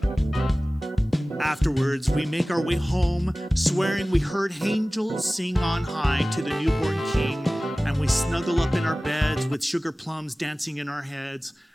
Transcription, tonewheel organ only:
0.03 C3 G3 B3
0.19 A2
0.35 C3 G3 B3
0.81 F#3 B3
1.30 C3 E3 F#3 B3
1.45 F#3 B3
1.77 F#3 B3
2.08 C3 E3 F#3 B3
2.57 C3 E3 F#3 B3
2.72 F#3 B3
3.34 F#3 B3
3.83 C3 E3 F#3 B3
3.98 F#3 B3
4.30 F#3 B3
4.61 C3 E3 F#3 B3
5.09 C3 E3 F#3 B3
5.24 F#3 B3
5.56 A2
5.87 G3 B3
6.19 A2
6.36 C3 G3 B3
6.51 G3 B3
6.83 G3 B3
7.00 A2
7.14 C3 G3 B3
7.46 A2
7.62 C3 G3 B3
7.78 G3 B3
8.09 A2
8.41 G3 B3
8.73 A2
8.89 C3 G3 B3
9.04 G3 B3
9.35 G3 B3

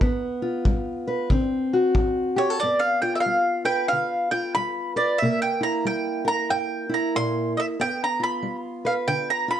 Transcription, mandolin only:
Already playing: A#5
2.38 C#5
2.60 D5
2.80 F5
3.02 G5
3.15 E5
3.20 F5
3.65 G5
3.88 F5
4.31 G5
4.55 B5
4.97 D5
5.18 E5
5.42 G5
5.63 A#5
5.87 G5
6.28 A#5
6.50 G5
6.94 A#5
7.16 C6
7.57 D#5 E5
7.81 G5
8.04 A#5
8.23 B5
8.86 F5
9.08 G5
9.30 A#5
9.51 B5

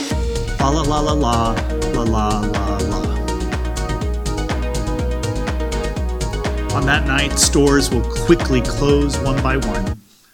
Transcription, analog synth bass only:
0.35 D#1
0.48 D#1
0.84 D#1
0.96 D#1
1.33 D#2
1.45 D#1
1.82 D#1
1.94 D#1
2.31 D#1
2.43 D#1
2.79 D#2
2.92 E1
3.28 A#1
3.40 A#1
3.77 G#1
3.89 G#1
4.26 G#1
4.38 G#1
4.74 G#1
4.87 G#1
5.23 G#2
5.35 G#1
5.72 G#1
5.84 G#1
6.21 G#1
6.33 G#1
6.70 G#2
6.82 A#1
7.18 B1
7.31 B1
7.67 G#1
7.79 G#1
8.16 D#1
8.28 D#1
8.65 D#1
8.77 D#1
9.14 D#2
9.26 D#1
9.62 D#1
9.75 D#1

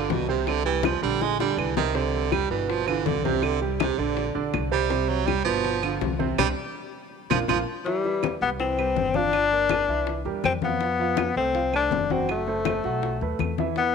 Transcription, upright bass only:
0.10 C2
1.02 A#1
1.57 C2
2.50 G1
3.06 C2
3.98 A#1
4.35 A#1
4.54 C2
5.46 G1
6.01 C2
6.38 C2
7.30 A#1
7.49 A#1
8.41 C2
8.96 G1
9.88 C2
10.25 E2
10.44 F2
11.36 C2
11.92 F#1
12.84 B1
13.21 D#2
13.40 E2

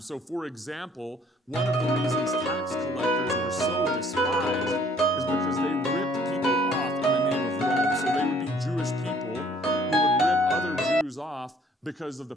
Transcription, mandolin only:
1.56 D#5
1.66 D#5
1.73 D#5
1.80 D#5
1.88 D#5
1.96 D#5
2.04 D#5
2.11 D#5
2.18 D#5
2.26 D#5
2.33 D#5
2.46 C#5
3.03 B4
3.30 C#5
3.60 D#5
3.87 A#4
4.17 B4
4.25 B4
4.32 B4
4.40 B4
4.47 B4
4.54 B4
4.61 B4
4.67 B4
4.99 D#5
5.85 C#5
6.44 B4
6.71 C#5
7.04 D#5
7.31 C#5
7.61 F#5
7.70 F#5
7.76 F#5
7.83 F#5
7.92 F#5
7.99 F#5
8.06 F#5
8.14 F#5
9.64 D#5
9.93 G#5
10.20 F#5
10.50 F#5
10.78 E5

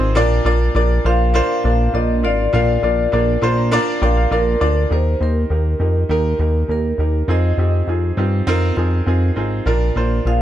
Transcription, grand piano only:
Already playing: C4 D#4 F4 G#4 A#4 C5 D5
0.15 A#2 A#3 D4 F4 A#4 D5
0.45 A#3 D4 F4 A#4 D5
0.75 A#3 D4 F4 A#4 D5
1.04 A#3 D4 F4 A#4 C5
1.34 A#3 D4 F4 A#4 C5
1.64 A#3 D4 F4 A#4 D5
1.93 A#3 D4 F4 A#4 D5
2.23 A#3 D4 F4 A#4 F5
2.53 A#2 A#3 D4 F4 A#4 F5
2.82 A#3 D4 F4 A#4 D5
3.12 A#3 D4 F4 A#4 D5
3.42 A#3 D4 F4 A#4 C5 C6
3.57 A#5
3.71 A#3 D4 F4 A#4 D5 A#5
4.01 A#3 D4 F4 A#4 D5 G5
4.17 F5
4.31 A#3 D4 F4 A#4 D5 F5
4.60 A#3 D4 F4 A#4 D5
4.90 D#3 A#3 D#4 G4 A#4
5.20 A#3 D#4 G4 C5
5.50 A#3 D#4 G4 A#4
5.79 A#3 D#4 G4 A#4
6.09 A#3 D#4 G4 A#4
6.39 A#3 D#4 G4 A#4
6.69 A#3 D#4 G4 A#4
6.99 A#3 D#4 G4 A#4
7.28 C4 D#4 F4 G#4
7.58 C4 D#4 F4 G4
7.88 C4 D#4 F4 G#4
8.17 C4 D#4 F4 G4
8.47 C4 D#4 F4 A#4
8.77 C4 D#4 F4 G#4
9.06 C4 D#4 F4 G#4
9.36 C4 D#4 F4 G#4
9.66 A#2 A#3 D4 F4 A#4
9.96 A#3 D4 F4 C5
10.25 A#3 D4 F4 G#4

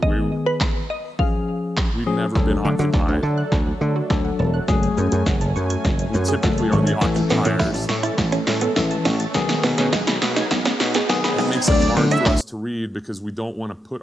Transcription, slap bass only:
2.35 D2
2.65 D3
2.79 D3
2.93 D2
3.08 D2
3.23 D3
3.52 D2
3.81 D3
4.10 D2
4.39 E1
4.68 F#1
4.97 F#2
5.12 F#2
5.26 F#1
5.41 F#1
5.56 F#2
5.85 F#1
6.14 F#2
6.43 F#1
6.72 G#1
7.01 A1
7.31 A2
7.45 A2
7.59 A1
7.74 A1
7.89 A2
8.18 A1
8.47 A2
8.76 A1
9.05 A1
9.34 B1
9.64 B2
9.78 B2
9.93 B1
10.07 B1
10.22 B2
10.51 B1
10.80 B2
11.09 B1
11.38 B1
11.68 D2
11.97 D3
12.26 D2

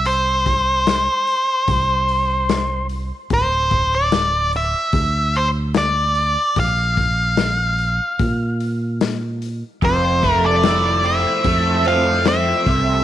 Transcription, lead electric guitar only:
0.06 C5
3.34 C5
3.95 D5
4.56 E5
5.37 C5
5.78 D5
6.60 F5
9.85 C5
10.32 A#4
10.46 D5
11.06 E5
11.88 F5
12.28 E5

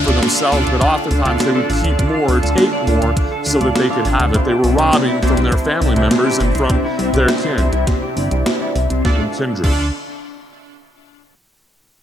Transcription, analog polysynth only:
0.08 D4 F4 A4 D5
0.52 D4 F4 A4 D5
0.82 D4 F4 A4 D5
1.26 D4 F4 A4 D5
1.55 D4 F4 A4 D5
1.99 D4 F4 A4 D5
2.43 D4 F4 A4 D5
2.87 D4 F4 A4 D5
3.17 D4 F4 A4 D5
3.61 D4 F4 A4 D5
3.90 D4 F4 A4 D5
4.34 D4 E4 G4 C5
4.79 D4 E4 G4 C5
5.23 D4 E4 G4 C5
5.52 D4 E4 G4 C5
5.96 D4 E4 G4 C5
6.26 D4 E4 G4 C5
6.70 D4 E4 G4 C5
7.14 D4 E4 G4 C5
7.58 D4 E4 G4 C5
7.87 D4 E4 G4 C5
8.17 D4 E4 G4 C5
8.32 D4 E4 G4 D5
8.61 D4 E4 G4 D5
9.05 D4 F4 A4 D5
9.64 D4 F4 A4 D5

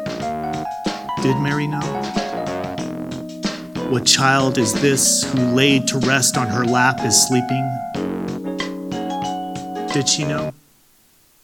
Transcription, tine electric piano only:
Already playing: G#3 C#4 D#4 C#5 D#5
0.22 F5
0.44 F#5
0.65 G#5
1.09 B5
1.18 F#3 G#3 C#4 F4
1.30 A#5
1.73 G#5
1.95 F#5
2.16 F5
2.38 D#5
2.79 F3 B3 D#4
3.75 F3 B3 D#4
4.41 C#5
4.73 F#3 A3 B3
5.05 D5
5.38 D#5
5.70 F3 G#3 A#3
6.35 F#5
6.67 F5
7.00 G#5
7.32 F#5
7.50 F5
7.94 F#3 C#4 D#4 G#4 A#4
8.44 F#3 C#4 D#4 G#4 C#5
8.91 F#3 C#4 D#4 G#4 C#5

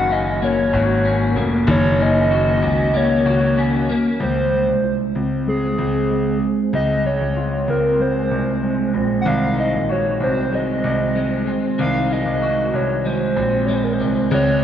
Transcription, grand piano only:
Already playing: F#1
0.73 G#1
1.36 F1
1.67 F#1
2.62 C#2
3.26 C#2
4.20 C#2
4.68 C2
5.15 C#2
5.78 C#2
6.73 C#2
7.21 C#2
7.68 C#2
8.31 C2
8.94 A#1
9.26 C2
9.73 A#1
10.20 C2
10.84 C2
11.79 C2
12.25 C2
12.73 C2
13.37 A#1
14.00 C2
14.31 C#2

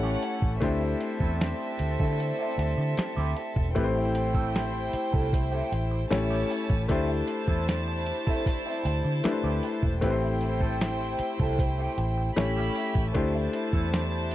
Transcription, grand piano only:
Already playing: A3 C#4 E4 G4 C#5
0.60 A3 D4 E4 G4 C5
3.75 A3 C4 E4 G4 B4
3.84 C5
6.10 A3 C#4 E4 G4 C#5
6.88 A3 D4 E4 G4 C5
9.23 A3 D4 E4 G4 B4
9.31 C5
10.01 A3 C4 E4 G4 B4
10.10 C5
12.36 A3 C#4 E4 G4 C#5
13.14 A3 D4 E4 G4 C5

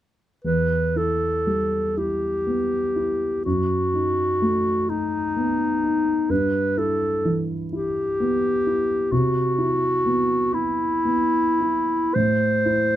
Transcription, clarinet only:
0.45 B4
0.97 A4
1.98 G4
3.45 F#4
4.89 D#4
6.31 B4
6.78 A4
7.73 G4
9.12 F#4
10.54 E4
12.15 C5

